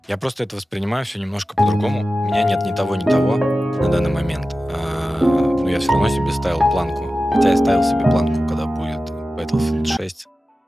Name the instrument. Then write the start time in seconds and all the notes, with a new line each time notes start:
grand piano
1.58 G#2 G#5
2.32 F5
3.06 C3 D#4 G#4 D#5
3.41 C#5
3.78 C#2 C5
5.21 C4 C#4 F4
5.89 C#2 A#5
6.61 G#5
7.32 A#3 C#4 G#4 G5
7.67 F5
8.04 D#2 D#5
9.53 D#2
9.90 G5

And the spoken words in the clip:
Я просто это воспринимаю все немножко по-другому. У меня нет ни того, ни того на данный момент. А, но я все равно себе ставил планку. Хотя я ставил себе планку, когда будет Battlefield 6.